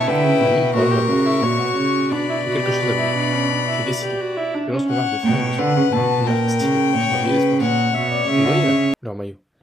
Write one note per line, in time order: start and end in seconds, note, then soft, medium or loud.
0.00 0.73 E4 medium
0.00 0.10 A5 medium
0.07 0.26 D3 medium
0.07 0.74 B4 medium
0.07 0.74 G5 medium
0.24 0.42 C#3 medium
0.41 0.75 B2 medium
0.74 1.09 A#2 medium
0.74 0.93 F#4 medium
0.74 1.45 A#4 medium
0.74 2.14 C#6 medium
0.91 1.08 G4 medium
1.08 1.44 C#3 medium
1.08 1.27 F#4 medium
1.25 1.44 E4 medium
1.42 1.61 A#2 medium
1.42 2.13 F#4 medium
1.42 2.11 C#5 medium
1.59 1.76 B2 medium
1.76 2.13 C#3 medium
2.11 4.55 B2 medium
2.11 2.29 D4 medium
2.11 4.51 D5 medium
2.11 4.55 B5 medium
2.29 2.36 E4 medium
2.46 2.63 F#4 medium
2.64 2.81 G4 medium
2.82 2.88 F#4 medium
2.98 3.15 E4 medium
3.15 3.34 D4 medium
3.33 3.52 C#4 medium
3.50 3.67 D4 medium
3.67 3.84 E4 medium
3.85 3.92 F#4 medium
4.02 4.22 G4 medium
4.20 4.38 F#4 medium
4.37 4.55 E4 medium
4.54 4.71 D4 medium
4.71 4.89 C#4 medium
4.89 5.60 C#5 medium
4.89 5.22 F#5 medium
5.25 5.60 B2 medium
5.25 5.60 G5 medium
5.58 5.76 D3 medium
5.58 6.26 B4 medium
5.58 5.93 F#5 medium
5.76 5.83 C#3 medium
5.92 6.29 B2 medium
5.92 6.28 A5 medium
6.26 6.62 A#2 medium
6.26 6.93 A#4 medium
6.26 7.61 G5 medium
6.61 6.96 C#3 medium
6.94 7.10 A#2 medium
6.94 7.26 C#5 medium
7.10 7.27 B2 medium
7.27 7.62 C#3 medium
7.27 7.60 B4 medium
7.61 7.94 A#2 loud
7.61 8.94 C#5 medium
7.61 7.95 F#5 medium
7.94 8.28 B2 medium
7.94 8.11 E5 medium
8.11 8.29 D5 medium
8.28 8.46 C#3 loud
8.28 8.94 E5 medium
8.45 8.61 D3 medium
8.62 8.94 C#3 medium